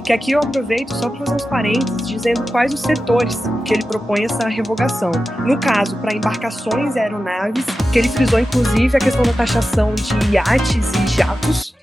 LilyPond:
<<
  \new Staff \with { instrumentName = "Horn section" } { \time 4/4 \key ees \dorian \tempo 4 = 124 r4. r16 aes'8 r16 des''8 r4 | r4. r16 c''16 r2 | r4. r16 aes'8 r8 ees'16 ees'16 r8. | r4. r16 ees'16 r2 |
r4. r16 aes'8 r16 des''8 r4 | r4. r16 c''16 r2 | }
  \new Staff \with { instrumentName = "Analog polysynth" } { \time 4/4 \key ees \dorian r8. <bes, aes c' des' ees' f'>16 r8. <bes, ges bes des' f'>16 r8 <bes, ges bes des' ges'>16 r16 <bes, ges bes des' f'>16 <bes, ges bes des' f'>16 <bes, ges bes c' ees'>8~ | <bes, ges bes c' ees'>8. <bes, ges bes c' ees'>16 r8. <bes, ges bes c' ees'>16 r16 <bes, fis a c' ees'>16 <bes, fis a c' fis'>16 r16 <bes, fis a c' ees'>16 r16 <bes, fis a c' ees'>16 r16 | r8. <bes, aes c' des' ees' f'>16 r8. <bes, ges bes des' f'>16 r8 <bes, ges bes des' ges'>16 r16 <bes, ges bes des' f'>16 <bes, ges bes des' f'>16 <bes, ges bes c' ees'>8~ | <bes, ges bes c' ees'>8. <bes, ges bes c' ees'>16 r8. <bes, ges bes c' ees'>16 r2 |
<aes c' des' ees'>8. <aes c' des' ees'>16 r8. <ges bes des' f'>16 r8 <ges bes des' ges'>16 r16 <ges bes des' f'>16 <ges bes des' f'>16 <ges bes c' ees'>8~ | <ges bes c' ees'>8. <ges bes c' ees'>16 r8. <ges bes c' ees'>16 r16 <ges a c' ees'>16 <ges a c' ges'>16 r16 <ges a c' ees'>16 r16 <ges a c' ees'>16 r16 | }
  \new Staff \with { instrumentName = "FM bass" } { \clef bass \time 4/4 \key ees \dorian r1 | r1 | r1 | r1 |
bes,,8 r16 bes,,8 r16 bes,,8 r8 aes,16 bes,,8 r16 bes,,16 r16 | bes,,8 r16 bes,,8 r16 bes,,8 r16 bes,,16 bes,,16 bes,,8 r16 bes,,16 r16 | }
  \new DrumStaff \with { instrumentName = "Drums" } \drummode { \time 4/4 hh8 hh16 hh16 hh8 hh16 hh16 hh8 hh16 hh16 r8 hh32 hh32 hh16 | hh8 hh16 hh16 hh8 hh16 hh16 hh8 hh16 hh16 r8 hh32 hh32 hh16 | hh8 hh16 hh16 hh8 hh16 hh16 hh8 hh16 hh16 r8 hh32 hh32 hh16 | hh8 hh16 hh16 hh8 hh16 hh16 r4 r8 sn16 sn16 |
<cymc hh bd>8 hho16 hh16 <hh bd sn>8 hho16 hh16 <hh bd>8 hho16 hh16 <bd sn>8 hho16 hho16 | <hh bd>8 hho16 hh16 <hh bd sn>8 hho16 hh16 <hh bd>8 <hho sn>16 hh16 <bd sn>8 hho16 hh16 | }
>>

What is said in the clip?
Que aqui eu aproveito só para fazer uns parênteses dizendo quais os setores que ele propõe essa revogação. No caso, para embarcações e aeronaves, que ele frisou inclusive a questão da taxação de iates e jatos.